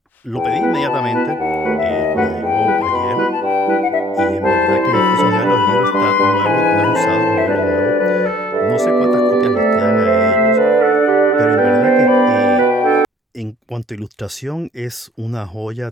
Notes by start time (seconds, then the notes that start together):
0.35 E2 G5
0.61 B3 E4 B4
0.74 B5
0.86 B2 A5
1.13 B3 E4 B4
1.28 G5
1.39 D#2 F#5
1.64 A3 F#4 B4
1.77 E5
1.90 D#2 D#5
2.15 A3 F#4 B4 F#5
2.41 E2 G5
2.65 G3 E4 B4
2.82 C6
2.92 B2 B5
3.16 G3 E4 B4
3.32 A5
3.42 G2 G5
3.67 G3 E4 B4
3.83 F#5
3.92 G2 E5
4.17 G3 E4 B4 G5
4.42 C2 G3 E4 C5 A5
4.67 C2 G3 E4 C5
4.83 C6
4.92 D2 F#3 D4 A4 B5
5.17 D2 F#3 D4 A4
5.32 A5
5.42 G2 G3 D4 B4 B5
5.67 G2 G3 D4 B4
5.83 D6
5.92 G2 G3 D4 B4 C6
6.19 G2 G3 D4 B4
6.34 B5
6.44 G#2 E3 D4 B4 G#5
6.84 B5
6.96 A2 E3 C4 C5 A5
7.38 E5
7.47 D2 G3 D4 B4 D5
7.57 E5
7.63 D5
7.99 F#3 D4 B4
8.26 A4
8.53 G2 A4 E5
8.78 B3 G4 D5
9.04 G2 F#4 D5
9.29 B3 G4 D5
9.54 C3 A3 A4 E5
9.80 A3 B4 E5
10.06 C3 C5 E5
10.32 A3 E5
10.56 D3 B4 D5
10.82 D4 A4 F#5
11.07 D3 G4
11.33 D4 A4 F#5
11.57 G2 B3 B4 G5
11.83 B3 C5 G5
12.07 G2 D5 B5
12.33 B3 G5
12.58 B2 B4
12.83 D4 A4 G5